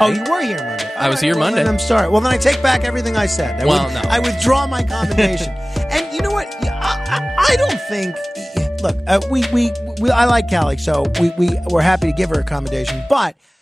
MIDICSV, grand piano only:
0, 0, Header, 1, 2, 480
1, 0, Start_track
1, 0, Key_signature, -1, "minor"
1, 0, Tempo, 431655
1, 1847, Time_signature, 4, 2, 24, 8
1, 14604, End_track
2, 0, Start_track
2, 0, Title_t, "Grand piano"
2, 0, Program_c, 0, 0
2, 0, Note_on_c, 0, 79, 115
2, 604, Note_off_c, 0, 79, 0
2, 647, Note_on_c, 0, 77, 91
2, 834, Note_off_c, 0, 77, 0
2, 889, Note_on_c, 0, 76, 88
2, 1339, Note_off_c, 0, 76, 0
2, 1367, Note_on_c, 0, 74, 91
2, 1818, Note_off_c, 0, 74, 0
2, 1846, Note_on_c, 0, 74, 103
2, 2523, Note_off_c, 0, 74, 0
2, 2567, Note_on_c, 0, 73, 98
2, 2754, Note_off_c, 0, 73, 0
2, 2806, Note_on_c, 0, 74, 86
2, 2993, Note_off_c, 0, 74, 0
2, 3045, Note_on_c, 0, 74, 89
2, 3497, Note_off_c, 0, 74, 0
2, 3525, Note_on_c, 0, 76, 93
2, 3713, Note_off_c, 0, 76, 0
2, 3766, Note_on_c, 0, 77, 107
2, 4443, Note_off_c, 0, 77, 0
2, 4487, Note_on_c, 0, 74, 83
2, 4673, Note_off_c, 0, 74, 0
2, 4727, Note_on_c, 0, 76, 93
2, 4914, Note_off_c, 0, 76, 0
2, 4966, Note_on_c, 0, 77, 88
2, 5417, Note_off_c, 0, 77, 0
2, 5446, Note_on_c, 0, 79, 83
2, 5633, Note_off_c, 0, 79, 0
2, 5685, Note_on_c, 0, 76, 106
2, 6363, Note_off_c, 0, 76, 0
2, 6407, Note_on_c, 0, 74, 90
2, 6593, Note_off_c, 0, 74, 0
2, 6647, Note_on_c, 0, 76, 87
2, 6834, Note_off_c, 0, 76, 0
2, 6888, Note_on_c, 0, 76, 83
2, 7339, Note_off_c, 0, 76, 0
2, 7364, Note_on_c, 0, 77, 83
2, 7552, Note_off_c, 0, 77, 0
2, 7607, Note_on_c, 0, 79, 105
2, 8283, Note_off_c, 0, 79, 0
2, 8326, Note_on_c, 0, 77, 94
2, 8513, Note_off_c, 0, 77, 0
2, 8565, Note_on_c, 0, 76, 89
2, 9017, Note_off_c, 0, 76, 0
2, 9047, Note_on_c, 0, 74, 90
2, 9498, Note_off_c, 0, 74, 0
2, 9528, Note_on_c, 0, 74, 100
2, 10204, Note_off_c, 0, 74, 0
2, 10246, Note_on_c, 0, 73, 88
2, 10433, Note_off_c, 0, 73, 0
2, 10487, Note_on_c, 0, 74, 88
2, 10674, Note_off_c, 0, 74, 0
2, 10726, Note_on_c, 0, 74, 84
2, 11177, Note_off_c, 0, 74, 0
2, 11206, Note_on_c, 0, 76, 86
2, 11393, Note_off_c, 0, 76, 0
2, 11445, Note_on_c, 0, 77, 92
2, 12122, Note_off_c, 0, 77, 0
2, 12166, Note_on_c, 0, 74, 84
2, 12353, Note_off_c, 0, 74, 0
2, 12407, Note_on_c, 0, 76, 96
2, 12594, Note_off_c, 0, 76, 0
2, 12648, Note_on_c, 0, 77, 78
2, 13098, Note_off_c, 0, 77, 0
2, 13125, Note_on_c, 0, 79, 76
2, 13312, Note_off_c, 0, 79, 0
2, 13366, Note_on_c, 0, 76, 105
2, 14043, Note_off_c, 0, 76, 0
2, 14088, Note_on_c, 0, 74, 92
2, 14275, Note_off_c, 0, 74, 0
2, 14327, Note_on_c, 0, 76, 88
2, 14514, Note_off_c, 0, 76, 0
2, 14569, Note_on_c, 0, 76, 80
2, 14604, Note_off_c, 0, 76, 0
2, 14604, End_track
0, 0, End_of_file